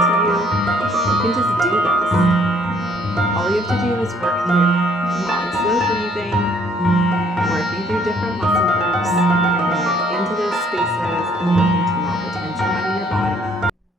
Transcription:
Already playing: tanpura A#2 F3 A#3, santur A#4 F5 A#5
0.00 santur D5
0.13 santur D#5
0.24 tanpura A#3, santur B4, tabla ke
0.52 tabla na, tabla ge
0.67 santur F5
0.80 tanpura A#3, santur D#5
0.94 santur D5
1.04 santur D#5, tabla tin, tabla ge
1.20 santur B4
1.31 tabla na
1.42 tanpura A#2
1.57 santur F5, tabla te
1.71 santur D#5, tabla te
1.85 santur D5, tabla ke
1.99 santur D#5, tabla te
2.10 tanpura F3, santur B4, tabla na, tabla ge
2.64 tabla na, tabla ge
2.69 tanpura A#3
2.90 tabla te
3.04 tabla ge
3.17 santur F5, tabla na, tabla ge
3.27 tanpura A#3
3.69 santur F#5, tabla tin, tabla ge
3.86 tanpura A#2
3.95 tabla na
4.21 santur D#5, tabla na
4.44 tanpura F3
4.49 santur F5
4.74 tabla na
5.03 tanpura A#3
5.27 santur A5, tabla na
5.53 santur A#5, tabla ke
5.61 tanpura A#3
5.80 santur A5, tabla na, tabla ge
6.19 tanpura A#2
6.32 santur A#5, tabla na, tabla ge
6.59 tabla ge
6.78 tanpura F3
6.85 tabla na, tabla ge
7.11 santur F#5, tabla te
7.36 tanpura A#3, santur F#5, tabla na, tabla ge
7.90 tanpura A#3, tabla na, tabla ge
8.15 tabla ge
8.42 santur D#5, tabla na, tabla ge
8.51 tanpura A#2, santur F#5
8.68 santur F5
8.81 santur A5
8.93 santur F#5, tabla tin, tabla ge
9.05 santur A#5
9.10 tanpura F3
9.16 santur A5 A#5, tabla na
9.30 santur F5
9.34 tabla ke
9.43 santur F#5 A5, tabla na
9.59 santur D#5
9.67 tanpura A#3
9.71 santur F5, tabla na
9.86 santur D5
9.99 santur D#5, tabla na
10.13 santur B4
10.26 tanpura A#3
10.51 santur A5, tabla na
10.77 santur A#5, tabla ke
10.82 tanpura A#2
11.03 santur A5, tabla na, tabla ge
11.12 santur A5
11.19 santur A5
11.27 santur A5
11.35 santur A5
11.40 tanpura F3, santur A5
11.47 santur A5
11.55 santur A#5, tabla tin, tabla ge
11.81 tabla na
11.96 tanpura A#3
12.08 tabla na, tabla ge
12.34 santur F#5, tabla ge
12.55 tanpura A#3
12.59 santur F#5, tabla na, tabla ge
12.67 santur F#5
12.76 santur F#5
12.83 santur F#5
12.90 santur F#5
12.98 santur F#5
13.03 santur F#5
13.11 tanpura A#2, santur F#5, tabla na, tabla ge
13.18 santur F#5
13.23 santur F#5
13.37 tabla te
13.50 tabla ge
13.62 santur F5, tabla na, tabla ge

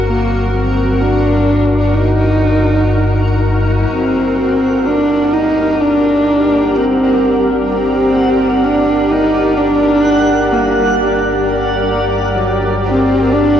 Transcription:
Already playing: synth drone G1 G2, ambient pad F#4 A#4 F#5
0.06 horsehead fiddle A#3
0.55 horsehead fiddle C4
1.02 horsehead fiddle D4
1.95 horsehead fiddle D#4
3.91 synth drone G1 G2, horsehead fiddle C4, ambient pad G4, synth texture F#5
4.68 grand piano A4
4.87 horsehead fiddle D4
5.33 horsehead fiddle D#4
5.46 grand piano D2
5.81 horsehead fiddle D4
6.45 ambient pad D5
6.76 horsehead fiddle C4
7.70 horsehead fiddle C4
8.65 horsehead fiddle D4
9.11 horsehead fiddle D#4
9.58 horsehead fiddle D4
10.52 horsehead fiddle A#3
12.35 grand piano F#3
12.87 horsehead fiddle C4
13.33 horsehead fiddle D4

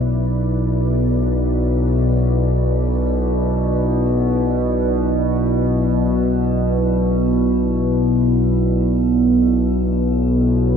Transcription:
Already playing: synth drone B1 B2, ambient pad E4 B4 D5
8.99 ambient pad B3
9.64 ambient pad E4
9.69 ambient pad G4

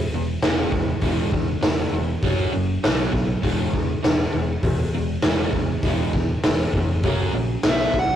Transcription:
Already playing: overdriven electric guitar E2 E3
0.13 picked electric bass E1, overdriven electric guitar E2 E3
0.42 picked electric bass E1, overdriven electric guitar E2 E3 G#3, snare, open hi-hat
0.72 picked electric bass E1, overdriven electric guitar E2 E3, kick
1.01 picked electric bass E1, overdriven electric guitar E2 E3 G#3, kick, open hi-hat
1.32 picked electric bass E1, overdriven electric guitar E2 E3, kick
1.61 picked electric bass E1, overdriven electric guitar E2 E3, snare, open hi-hat
1.93 picked electric bass E1, overdriven electric guitar E2 E3
2.23 picked electric bass F#1, overdriven electric guitar F#3 C#4 F#4, kick, open hi-hat
2.53 picked electric bass F#1, overdriven electric guitar F#3 C#4
2.83 picked electric bass B1, overdriven electric guitar B2 F#3 B3, snare, open hi-hat
3.12 picked electric bass B1, overdriven electric guitar B2 F#3, kick
3.42 picked electric bass E1, overdriven electric guitar E2 E3 G#3, kick, open hi-hat
3.73 picked electric bass E1, overdriven electric guitar E2 E3, kick
4.03 picked electric bass E1, overdriven electric guitar E2 E3, snare, open hi-hat
4.33 picked electric bass E1, overdriven electric guitar E2 E3
4.63 picked electric bass E1, overdriven electric guitar E2 E3, kick, open hi-hat
4.94 picked electric bass E1, overdriven electric guitar E2 E3
5.22 picked electric bass E1, overdriven electric guitar E2 E3 G#3, snare, open hi-hat
5.53 picked electric bass E1, overdriven electric guitar E2 E3, kick
5.83 picked electric bass E1, overdriven electric guitar E2 E3 G#3, kick, open hi-hat
6.13 picked electric bass E1, overdriven electric guitar E2 E3, kick
6.44 picked electric bass E1, overdriven electric guitar E2 E3, snare, open hi-hat
6.74 picked electric bass F1, overdriven electric guitar E2 E3, kick
7.03 picked electric bass F#1, overdriven electric guitar F#3 C#4, kick, open hi-hat
7.07 overdriven electric guitar F#4
7.33 picked electric bass A#1, overdriven electric guitar F#3 C#4
7.63 picked electric bass B1, overdriven electric guitar B2 F#3 B3, snare, open hi-hat
7.69 lead electric guitar E5
7.94 picked electric bass B1, overdriven electric guitar B2 F#3, kick
7.99 lead electric guitar F#5

